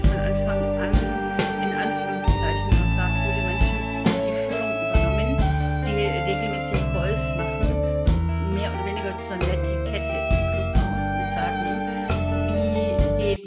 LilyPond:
<<
  \new Staff \with { instrumentName = "Violin" } { \time 6/8 \key d \minor \tempo 4. = 45 d''4 g''4. bes''8 | a''4. cis''8 e''4 | g''8 f''4 e''4 d''8 | bes'4. c''8 e''4 |
g''4. e''8 d''4 | }
  \new Staff \with { instrumentName = "Clean electric guitar" } { \time 6/8 \key d \minor g,8 d'8 bes8 a'8 d'4 | a,8 cis'8 a8 a'8 cis'8 a'8 | d16 d'16 c'16 a'16 d'16 c'16 d16 d'16 c'16 a'16 d'16 c'16 | e16 e'16 bes16 g'16 e'16 bes16 e16 e'16 bes16 g'16 e'16 bes16 |
g,16 d'16 bes16 a'16 d'16 bes16 g,16 d'16 bes16 a'16 d'16 bes16 | }
  \new Staff \with { instrumentName = "String section" } { \time 6/8 \key d \minor <d g bes g'>2. | <cis' e'>2. | r2. | r2. |
<g bes d' a'>2. | }
  \new Staff \with { instrumentName = "Fingered electric bass" } { \clef bass \time 6/8 \key d \minor g,,2~ g,,8 g,,8 | a,,2~ a,,8 cis,8 | d,4. c,4 d,8 | e,4. d,4 f,,8 |
g,,4. f,,4 g,,8 | }
  \new DrumStaff \with { instrumentName = "Drums" } \drummode { \time 6/8 <hh bd>8 hh8 <hh bd sn>8 <hh sn>8 hh8 <hh bd>8 | <hh bd>8 hh8 <hh bd>8 <hh sn>8 <hh sn>8 <hh bd>8 | <cymc bd>8 hh8 <hh ss>8 <hh ss>8 hh8 <hh bd>8 | <hh bd>8 hh8 hh8 <hh ss>8 hh8 <hh bd>8 |
<hh bd>8 hh8 <hh ss>8 <hh ss>8 hh8 <hh bd>8 | }
>>